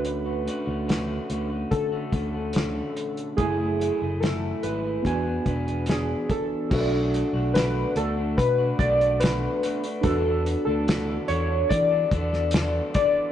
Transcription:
<<
  \new Staff \with { instrumentName = "Synth keys" } { \time 4/4 \key b \dorian \tempo 4 = 72 b'2 a'2 | gis'4 a'8 b'4. gis'8 a'8~ | a'4 b'8 a'8 b'8 d''8 b'4 | a'8. a'8. cis''8 d''4. d''8 | }
  \new Staff \with { instrumentName = "Tine electric piano" } { \time 4/4 \key b \dorian <a cis' d' fis'>2.~ <a cis' d' fis'>8 r8 | <gis a cis' e' gis''>2 <b d' fis' gis''>2 | <d' fis' a' b' d''>1 | <d' fis' a' b'>1 | }
  \new Staff \with { instrumentName = "Clean electric guitar" } { \time 4/4 \key b \dorian <d a cis' fis'>16 <a cis' fis'>16 <d a cis' fis'>16 <a cis' fis'>16 <d a cis' fis'>8 <d a cis' fis'>16 <a cis' fis'>8 <a cis' fis'>16 <d a cis' fis'>16 <a cis' fis'>16 <d a cis' fis'>4 | <fis a e' gis'>16 <a e' gis'>16 <fis a e' gis'>16 <a e' gis'>16 <fis a e'>8 <fis a e' gis'>16 <a e' gis'>16 <e b d' gis'>16 <b d' gis'>16 <e b d' gis'>16 <b d' gis'>16 <e b d'>4 | <b, a d' fis'>16 <a d' fis'>8 <a d' fis'>16 <b, a d' fis'>8 <b, a d' fis'>16 <a d' fis'>8 <a d' fis'>16 <b, a d' fis'>16 <a d' fis'>16 <b, a d' fis'>8 <b, a d' fis'>16 <a d' fis'>16 | <e b d' a'>16 <b d' a'>8 <b d' a'>16 <e b d' a'>8 <e b d' a'>16 <b d' a'>8 <b d' a'>16 <e b d' a'>16 <b d' a'>16 <e b d' a'>8 <e b d' a'>8 | }
  \new Staff \with { instrumentName = "Fingered electric bass" } { \clef bass \time 4/4 \key b \dorian d,8. d,8. d,8 d8 d,4 r8 | fis,,8. fis,,8. gis,,8 e,8 e,,4 r8 | b,,8. b,,8. d,8 b,8 b,,4 r8 | e,8. d,8. e,8 e8 e,4 r8 | }
  \new DrumStaff \with { instrumentName = "Drums" } \drummode { \time 4/4 hh8 hh8 <hh sn>8 hh8 <hh bd>8 <hh bd>8 <hh sn>8 hh16 hh16 | <hh bd>8 hh8 <hh sn>8 hh8 <hh bd>8 <hh bd>16 hh16 <hh sn>8 <hh bd>8 | <cymc bd>8 hh8 <hh sn>8 hh8 <hh bd>8 <hh bd>16 hh16 <hh sn>8 hh16 hh16 | <hh bd>8 hh8 <hh sn>8 hh8 <hh bd>8 <hh bd>16 sn16 <hh sn>8 <hh bd>8 | }
>>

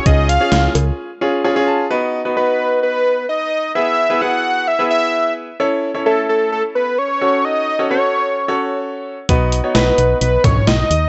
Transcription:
<<
  \new Staff \with { instrumentName = "Analog synth lead" } { \time 4/4 \key b \mixolydian \tempo 4 = 130 dis''8 eis''4 r2 r8 | r4 b'4 b'4 dis''4 | e''4 fis''4 e''8 e''4 r8 | r4 a'8 a'8 a'8 b'8 cis''4 |
dis''4 cis''2 r4 | r4 b'4 b'8 cis''8 dis''4 | }
  \new Staff \with { instrumentName = "Grand piano" } { \time 4/4 \key b \mixolydian << { r2 r8 eis''8 gis''8 a''8 | r1 | r1 | r1 |
r1 | r1 | } \\ { <cis' eis' gis'>8. <cis' eis' gis'>4. r16 <cis' eis' gis'>8 <cis' eis' gis'>16 <cis' eis' gis'>8. | <b dis' fis' b'>8. <b dis' fis' b'>16 <b dis' fis' b'>4.~ <b dis' fis' b'>16 r4 r16 | <b e' gis' b'>8. <b e' gis' b'>16 <b e' gis' b'>4 r16 <b e' gis' b'>4. r16 | <cis' e' a' cis''>8. <cis' e' a' cis''>16 <cis' e' a' e''>4.~ <cis' e' a' e''>16 r8. <cis' fis' a' cis''>8~ |
<cis' fis' a' cis''>8 r16 <cis' fis' a' cis''>16 <cis' fis' a' cis''>4 r16 <cis' fis' a' cis''>4. r16 | <b dis' fis' b'>8. <b dis' fis' cis''>16 <b dis' fis' b'>4.~ <b dis' fis' b'>16 r4 r16 | } >> }
  \new Staff \with { instrumentName = "FM bass" } { \clef bass \time 4/4 \key b \mixolydian cis,4 cis,8 cis,8 r2 | r1 | r1 | r1 |
r1 | b,,4 b,,8 b,,8 b,,8 b,,8 b,,8 dis,8 | }
  \new DrumStaff \with { instrumentName = "Drums" } \drummode { \time 4/4 <hh bd>8 hh8 <hh sn>8 <cb hh>8 r4 r4 | r4 r4 r4 r4 | r4 r4 r4 r4 | r4 r4 r4 r4 |
r4 r4 r4 r4 | <hh bd>8 hh8 <hh sn>8 hh8 hh8 <cb hh bd toml>8 <hh sn>8 hh8 | }
>>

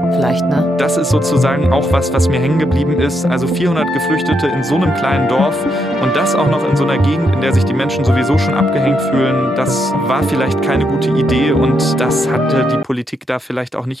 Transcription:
<<
  \new Staff \with { instrumentName = "Analog synth lead" } { \time 4/4 \key g \dorian \tempo 4 = 112 e''4 d''4 c''4 c''4 | a'2 r4 a''4 | g''4 f''4 d''4 d''4 | bes'2 r4 f''4 |
e''4 d''4 bes'4 a'8 g'8~ | g'2. ees''4 | }
  \new Staff \with { instrumentName = "Analog synth pad" } { \time 4/4 \key g \dorian << { <f c' a'>1~ | <f c' a'>1 | <g d' bes'>1~ | <g d' bes'>1~ |
<g d' bes'>1 | <ees bes g'>1 | } \\ { f'1~ | f'1~ | f'1~ | f'1~ |
f'1 | des'1 | } >> }
  \new Staff \with { instrumentName = "Synth arpeggio sound" } { \clef bass \time 4/4 \key g \dorian f8 c'8 a8 r8 a,8 c16 r16 f,8 f,8 | f,16 r8. f,8 f,16 r16 f8 c'8 a8 r8 | g,16 r8. g,8 g,16 r16 g8 d'8 bes8 r8 | c8 d16 r16 g,8 g,8 g,16 r8. g,8 g,16 r16 |
g8 d'8 bes8 r8 c8 d16 r16 g,8 g,8 | ees,16 r8. ees,8 ees,16 r16 ees8 ees8 bes,16 r8. | }
>>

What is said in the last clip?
Vielleicht, ne? Das ist sozusagen auch was, was mir hängen geblieben ist. Also 400 Geflüchtete in so einem kleinen Dorf und das auch noch in so einer Gegend, in der sich die Menschen sowieso schon abgehängt fühlen. Das war vielleicht keine gute Idee und das hatte die Politik da vielleicht auch nicht